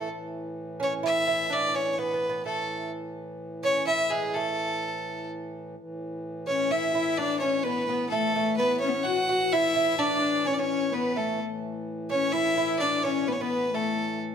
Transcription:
0.10 5.76 A2 medium
0.10 5.75 E3 medium
0.80 1.04 C#4 medium
0.80 0.93 C#5 medium
1.03 1.26 E4 medium
1.03 1.54 E5 loud
1.27 1.50 E4 medium
1.50 1.67 D4 medium
1.50 1.77 D5 loud
1.68 1.74 D4 soft
1.74 1.98 C#4 medium
1.74 1.92 C#5 medium
1.92 2.00 C#5 medium
1.98 2.13 B3 medium
1.98 2.45 B4 medium
2.14 2.28 B3 medium
2.29 2.45 B3 medium
2.45 2.90 A3 medium
2.45 2.90 A4 medium
3.63 3.88 C#4 medium
3.63 3.86 C#5 medium
3.87 4.12 E4 medium
3.87 4.11 E5 loud
4.10 4.36 G#3 medium
4.10 4.36 G#4 medium
4.34 5.26 A3 medium
4.34 5.29 A4 medium
5.77 11.39 A2 medium
5.77 11.39 E3 medium
6.47 6.71 C#4 medium
6.47 6.72 C#4 medium
6.47 6.73 C#5 medium
6.70 6.94 E4 medium
6.70 7.19 E5 medium
6.94 7.20 E4 medium
6.94 7.18 E4 medium
7.18 7.42 D4 medium
7.18 7.39 D5 medium
7.40 7.65 C#4 medium
7.40 7.64 C#4 medium
7.40 7.65 C#5 medium
7.63 7.88 B3 medium
7.63 7.87 B3 medium
7.63 8.09 B4 medium
7.89 8.12 B3 medium
7.89 8.11 B3 medium
8.09 8.35 A3 medium
8.09 8.34 A3 medium
8.09 8.54 A4 medium
8.36 8.60 A3 medium
8.36 8.59 A3 medium
8.57 8.81 B3 medium
8.57 9.08 B3 medium
8.57 8.79 B4 loud
8.80 8.90 C#4 medium
8.80 9.05 C#5 medium
8.88 8.96 B3 medium
8.94 9.06 C#4 medium
9.03 9.28 F#4 medium
9.03 9.54 F#5 loud
9.29 9.52 F#4 medium
9.29 9.54 F#4 medium
9.52 9.75 E4 medium
9.52 9.99 E4 medium
9.52 10.01 E5 loud
9.76 9.98 E4 medium
9.99 10.20 D4 medium
9.99 10.49 D4 medium
9.99 10.48 D5 loud
10.22 10.47 D4 medium
10.45 10.58 C#4 medium
10.45 10.61 C#4 medium
10.45 10.55 C#5 medium
10.54 10.60 D5 medium
10.59 10.92 C#4 medium
10.59 10.95 C#5 medium
10.92 11.16 B3 medium
10.92 11.19 B3 medium
10.92 11.19 B4 medium
11.16 11.38 A3 medium
11.16 11.41 A3 medium
11.16 11.40 A4 medium
11.40 14.35 A2 medium
11.40 14.35 E3 medium
12.10 12.34 C#4 medium
12.10 12.33 C#4 medium
12.10 12.34 C#5 medium
12.32 12.56 E4 medium
12.32 12.82 E4 medium
12.32 12.79 E5 medium
12.57 12.80 E4 medium
12.79 13.05 D4 medium
12.79 13.04 D4 medium
12.79 13.04 D5 loud
13.03 13.27 C#4 medium
13.03 13.29 C#4 medium
13.03 13.29 C#5 medium
13.28 13.40 B3 medium
13.28 13.41 B3 medium
13.28 13.34 B4 medium
13.32 13.42 C#5 medium
13.40 13.74 B3 medium
13.40 13.72 B3 medium
13.40 13.76 B4 medium
13.73 14.17 A3 medium
13.73 14.18 A3 medium
13.73 14.21 A4 medium

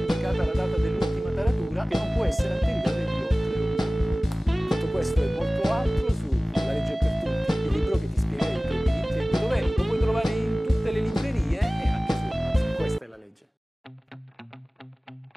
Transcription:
0.08 0.40 A1 medium
0.08 0.32 B4 medium
0.08 snare loud
0.08 open hi-hat medium
0.31 1.68 A4 medium
0.31 kick medium
0.43 kick medium
0.55 0.71 A1 loud
0.55 kick medium
0.55 open hi-hat medium
0.78 0.94 A1 medium
0.78 kick medium
1.00 1.17 A1 medium
1.00 snare loud
1.00 open hi-hat soft
1.25 1.41 E1 medium
1.47 1.63 A1 loud
1.47 kick medium
1.47 open hi-hat soft
1.71 1.86 A1 medium
1.92 2.25 A1 medium
1.92 2.38 E5 loud
1.92 snare loud
1.92 open hi-hat medium
2.16 kick medium
2.27 kick medium
2.38 2.55 A1 medium
2.38 2.62 C5 medium
2.38 kick medium
2.38 open hi-hat medium
2.62 2.79 A1 medium
2.62 2.86 E5 medium
2.62 kick medium
2.85 3.18 A1 medium
2.85 3.07 C5 medium
2.85 snare loud
2.85 open hi-hat medium
3.08 3.31 C5 medium
3.30 3.47 A1 medium
3.30 4.21 A4 medium
3.30 kick medium
3.30 open hi-hat medium
3.55 3.71 A1 medium
3.77 4.11 A1 medium
3.77 snare loud
3.77 open hi-hat medium
4.00 kick medium
4.12 kick medium
4.23 4.40 A1 medium
4.23 kick medium
4.23 open hi-hat medium
4.47 4.63 A1 medium
4.47 4.70 F#4 medium
4.47 kick medium
4.69 4.87 A1 medium
4.69 5.16 A4 medium
4.69 snare loud
4.69 open hi-hat medium
4.94 5.10 E1 medium
5.16 5.32 A1 loud
5.16 5.40 B4 medium
5.16 kick medium
5.16 open hi-hat soft
5.40 5.56 A1 medium
5.40 5.85 C#5 medium
5.63 5.95 A1 medium
5.63 snare loud
5.63 open hi-hat soft
5.85 6.08 A4 medium
5.85 kick medium
5.97 kick medium
6.09 6.25 A1 loud
6.09 kick medium
6.09 open hi-hat medium
6.32 6.48 A1 medium
6.32 kick medium
6.55 6.87 A1 medium
6.55 7.23 E5 loud
6.55 snare loud
6.55 open hi-hat medium
7.02 7.18 A1 loud
7.02 kick medium
7.02 open hi-hat medium
7.25 7.41 A1 medium
7.25 7.48 C5 medium
7.48 7.80 A1 medium
7.48 7.70 A4 medium
7.48 snare loud
7.48 open hi-hat medium
7.71 7.93 A4 medium
7.71 kick medium
7.82 kick medium
7.94 8.10 A1 loud
7.94 kick loud
7.94 open hi-hat medium
8.17 8.33 A1 medium
8.17 kick medium
8.40 8.57 A1 medium
8.40 8.55 E5 medium
8.40 snare loud
8.40 open hi-hat medium
8.55 8.70 C5 medium
8.64 8.79 E1 medium
8.71 8.86 A4 medium
8.86 9.02 A1 medium
8.86 9.02 E5 medium
8.86 kick medium
8.86 open hi-hat soft
9.04 9.17 C5 medium
9.10 9.25 A1 medium
9.20 9.33 A4 medium
9.31 9.63 A1 medium
9.31 9.48 E5 loud
9.31 snare loud
9.31 open hi-hat medium
9.50 9.64 C5 medium
9.55 kick medium
9.62 9.77 A4 medium
9.66 kick medium
9.77 9.94 A1 medium
9.77 11.13 A4 medium
9.77 kick medium
9.77 open hi-hat medium
10.01 10.17 A1 medium
10.01 kick medium
10.23 10.56 A1 medium
10.23 snare loud
10.23 open hi-hat medium
10.69 10.86 A1 loud
10.69 kick loud
10.69 open hi-hat medium
10.92 11.08 A1 medium
11.06 snare soft
11.14 11.48 A1 medium
11.14 snare loud
11.14 open hi-hat medium
11.39 kick medium
11.50 kick medium
11.61 11.78 A1 loud
11.61 12.30 G5 medium
11.61 kick medium
11.61 open hi-hat medium
11.85 12.01 A1 medium
11.85 kick medium
12.08 12.26 A1 medium
12.08 snare loud
12.08 open hi-hat medium
12.31 12.48 E1 medium
12.31 12.54 E5 medium
12.54 12.70 A1 loud
12.54 12.77 C5 medium
12.54 kick loud
12.54 open hi-hat medium
12.78 12.94 A1 medium
12.78 12.98 A4 medium

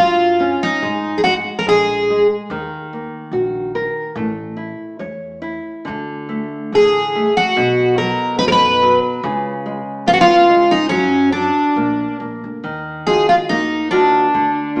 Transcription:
0.00 0.52 G2 medium
0.00 0.38 F#3 soft
0.00 0.63 F4 medium
0.40 0.81 C#4 medium
0.63 1.20 D#4 medium
0.82 1.38 G#2 medium
0.82 1.24 G#3 medium
1.18 1.23 G#4 medium
1.24 1.66 G#3 soft
1.24 1.33 F#4 medium
1.59 1.66 A#4 medium
1.66 2.21 A#1 medium
1.66 2.08 G#3 soft
1.66 2.27 G#4 loud
2.10 2.50 G#3 medium
2.50 3.03 D#2 medium
2.50 4.11 D#3 medium
2.93 3.32 A#3 soft
3.31 3.86 A#1 medium
3.31 3.73 F#4 medium
3.75 4.15 A#4 medium
4.15 4.70 A1 medium
4.15 5.83 A3 medium
4.57 4.98 E4 soft
4.99 5.56 E2 medium
4.99 5.41 C#5 soft
5.42 5.85 E4 medium
5.85 6.44 D2 medium
5.85 6.72 D3 medium
6.29 6.71 A3 soft
6.72 7.27 A1 medium
6.72 7.14 D3 soft
6.72 7.37 G#4 medium
7.15 7.56 A3 medium
7.37 7.98 F#4 medium
7.56 8.11 B1 loud
7.56 9.19 B2 medium
7.98 8.39 F#3 medium
7.98 8.37 A#4 medium
8.39 8.95 F#2 medium
8.39 8.80 D#4 medium
8.39 8.46 B4 medium
8.48 8.52 A#4 medium
8.52 8.99 B4 medium
8.82 9.23 F#3 medium
9.23 9.78 C#2 loud
9.23 10.86 C#3 medium
9.66 10.06 G#3 soft
10.06 10.61 G#1 medium
10.06 10.47 B3 soft
10.06 10.13 F4 loud
10.14 10.20 F#4 medium
10.21 10.71 F4 loud
10.49 10.90 G#3 medium
10.71 10.89 D#4 medium
10.89 11.47 F#2 medium
10.89 11.33 F#3 medium
10.89 11.30 C#4 medium
11.32 11.76 F#3 soft
11.32 12.16 D4 medium
11.76 12.05 A#1 medium
11.76 12.19 A#3 soft
12.20 12.40 A#1 medium
12.20 12.62 A#3 soft
12.44 12.63 D2 medium
12.64 13.20 D#2 medium
12.64 13.47 D#3 medium
13.07 13.75 D#4 soft
13.07 13.75 F4 soft
13.07 13.75 F#4 soft
13.07 13.28 G#4 medium
13.29 13.35 F4 medium
13.49 14.04 D#2 medium
13.49 14.31 A#3 medium
13.49 13.90 D#4 medium
13.91 14.25 D#3 medium
13.91 14.80 D4 medium
13.91 14.25 F4 soft
13.91 14.25 F#4 medium
14.34 14.80 D2 medium
14.34 14.80 D3 medium
14.76 14.80 A#3 soft
14.76 14.80 D4 soft
14.76 14.80 F4 soft

